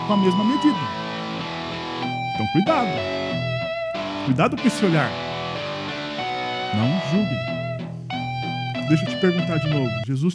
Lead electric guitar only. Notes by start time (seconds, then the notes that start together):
0.11 B5
2.02 G5
2.67 F#5
2.98 E5
6.19 F#5
6.83 E5
8.10 G5
8.75 E5
9.07 D5
9.39 E5
9.66 D5
9.73 E5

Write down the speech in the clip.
com a mesma medida. Então, cuidado. Cuidado com esse olhar. Não julguem. Deixa eu te perguntar de novo: Jesus